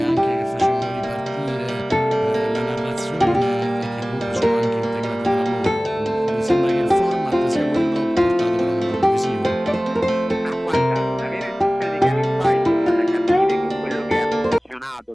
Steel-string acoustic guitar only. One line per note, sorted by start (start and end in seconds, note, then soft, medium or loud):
0.00 0.58 C3 medium
0.00 0.16 G3 soft
0.00 0.69 A3 soft
0.00 1.06 E4 soft
0.17 0.81 G3 soft
0.60 1.89 C3 medium
0.82 1.26 G3 soft
1.03 1.47 A#3 soft
1.26 1.68 G3 soft
1.47 2.34 A#3 soft
1.68 2.11 G3 soft
1.90 3.18 C3 medium
2.11 2.54 G3 soft
2.34 2.77 A#3 soft
2.55 2.97 G3 soft
2.77 3.62 A#3 soft
2.98 3.41 G3 soft
3.20 4.41 A#2 medium
3.42 3.81 G3 soft
3.62 4.01 A#3 soft
3.82 4.20 G3 soft
4.02 4.82 A#3 soft
4.21 4.62 G3 soft
4.42 5.73 A#2 medium
4.63 5.02 G3 soft
4.83 5.24 A#3 soft
5.03 5.44 G3 soft
5.25 5.74 A#3 medium
5.46 5.74 G3 soft
5.64 6.89 D2 medium
5.85 6.27 A3 soft
6.06 6.48 C4 medium
6.28 6.69 A3 soft
6.48 7.31 C4 medium
6.69 7.11 A3 soft
6.91 8.24 D2 medium
7.11 7.52 A3 soft
7.32 7.74 C4 soft
7.52 7.95 A3 soft
7.74 8.58 C4 soft
7.96 8.39 A3 soft
8.17 9.43 F3 medium
8.39 8.80 A3 medium
8.59 9.03 C4 soft
8.82 9.22 A3 soft
9.03 9.86 C4 soft
9.23 9.65 A3 soft
9.45 10.82 F3 medium
9.66 10.07 A3 soft
9.86 10.29 C4 soft
10.08 10.51 A3 soft
10.30 11.18 C4 soft
10.52 10.82 A3 soft
10.75 12.01 C3 medium
10.96 11.38 G3 soft
11.18 11.61 A#3 soft
11.41 11.80 G3 soft
11.61 12.44 A#3 soft
11.82 12.22 G3 soft
12.02 13.36 C3 medium
12.23 12.64 G3 soft
12.44 12.88 A#3 soft
12.65 13.07 G3 soft
12.88 13.49 A#3 soft
13.08 13.36 G3 soft
13.28 14.50 D2 medium
13.49 13.90 A#3 soft
13.70 14.11 D4 soft
13.91 14.30 A#3 soft
14.11 14.58 D4 soft
14.32 14.58 A#3 soft
14.52 14.58 D2 medium